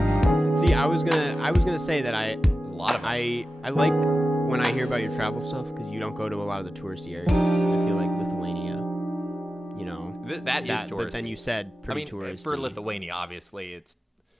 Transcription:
Already playing: G#1 D#3 F3 G3 D4 D#4 F4 G4 A#4 D#5 F5 G5 A#5 D#6
0.22 D#3 B3 C#4 G#4, kick
0.67 kick
1.12 clap
1.55 kick
2.44 kick
2.89 clap
3.75 D#3 B3 C#4 G#4
4.65 clap
7.26 F3 D4, kick, crash
7.31 D#4 G4

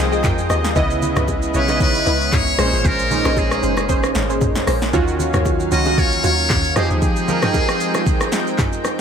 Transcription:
Already playing: C2 F3 G#3 C4 D#4 F4 G4 G#4 A#4 D#5 G5 G#5 A#5
0.12 G#4 D#5 G5, shaker
0.24 F2 G5, kick, clap, mid tom, high bongo, shaker
0.38 shaker
0.49 D#2 G4 G#4 D#5, cross-stick, low bongo, shaker
0.64 snare, shaker
0.75 C#2 C#3 G#3 B3 E4 B4 D#5, kick, low conga, shaker
0.90 shaker
1.02 low conga, shaker
1.16 C#2 E4 B4 D#5, cross-stick, mid tom, high bongo, low bongo, shaker
1.28 kick, high bongo, shaker
1.42 shaker
1.54 B1 C#3 B3 E4 B4 C#5 D#5, shaker
1.68 C#3 B3 D#4 D#5, high bongo, low bongo, shaker
1.76 E4
1.80 B4, kick, low conga, shaker
1.95 shaker
2.06 C#2 E4 B4 D#5, low bongo, shaker
2.21 shaker
2.32 C#2 C#5, kick, clap, mid tom, high bongo, shaker
2.47 shaker
2.58 A#1 A#2 G#3 A#3 C#4 G#4 C5, cross-stick, low bongo, shaker
2.73 G#1, shaker
2.85 A#1 A#4, kick, low conga, shaker
2.99 shaker
3.10 A#2 G#3 C#4 D#4, low conga, shaker
3.25 A#1 A#2 G#3 C#4 G#4 C5 D#5, cross-stick, high bongo, low bongo, shaker
3.37 G#4, kick, high bongo, shaker
3.51 cross-stick, shaker
3.63 F#1 C#4 G#4 C5, shaker
3.77 cross-stick, high bongo, low bongo, shaker
3.89 C#4 G#4 C5, kick, low conga, shaker
4.04 cross-stick, shaker
4.15 G#1, snare, low bongo, shaker
4.29 C#4 G#4 C5, shaker
4.41 C#2, kick, mid tom, high bongo, shaker
4.55 snare, shaker
4.67 A#1 C#4 G#4 C5, cross-stick, open hi-hat, low bongo, shaker
4.82 snare, shaker
4.93 D#2 D#3 F#3 C#4 F4 F#4 C#5 F5, kick, low conga, shaker
5.08 shaker
5.19 low conga, shaker
5.34 D#2 F4 F#4 C#5, cross-stick, mid tom, high bongo, low bongo, shaker
5.45 kick, high bongo, shaker
5.60 shaker
5.71 C#2 D#3 C#4 F4 F#4 C#5 D#5, shaker
5.85 D#3 C#4 F4 F#4, high bongo, low bongo, shaker
5.98 C#5, kick, low conga, shaker
6.12 shaker
6.24 D#2 F4 F#4 C#5, low bongo, shaker
6.38 shaker
6.50 D#2, kick, clap, mid tom, high bongo, shaker
6.64 shaker
6.76 F2 F3 G#3 C4 D#4 G4 G#4 C5 D#5 G5, cross-stick, low bongo, shaker
6.90 D#2 G#4, shaker
7.02 kick, low conga, shaker
7.16 shaker
7.28 F3 D#4 G4 A#4, low conga, shaker
7.42 F3 D#4 G#4 G5, cross-stick, mid tom, high bongo, low bongo, shaker
7.54 kick, high bongo, shaker
7.68 cross-stick, shaker
7.80 shaker
7.94 cross-stick, high bongo, low bongo, shaker
8.06 kick, low conga, shaker
8.21 cross-stick, shaker
8.32 snare, low bongo, shaker
8.47 shaker
8.58 kick, clap, mid tom, high bongo, shaker
8.73 shaker
8.85 cross-stick, low bongo, shaker

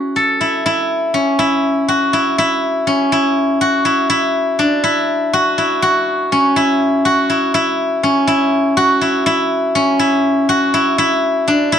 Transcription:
Already playing: C#4 E4 F#4 G#4
0.16 A4
0.41 E4
0.66 E4
1.14 C#4
1.39 E4
1.88 F#4
2.13 E4
2.38 E4
2.87 C#4
3.12 E4
3.61 F#4
3.85 E4
4.10 E4
4.59 D4
4.84 E4
5.33 F#4
5.58 E4
5.82 F#4
6.32 C#4
6.56 E4
7.05 F#4
7.30 E4
7.54 E4
8.03 C#4
8.27 E4
8.77 F#4
9.01 E4
9.26 E4
9.75 C#4
9.99 E4
10.49 F#4
10.74 E4
10.98 E4
11.48 D4
11.72 E4

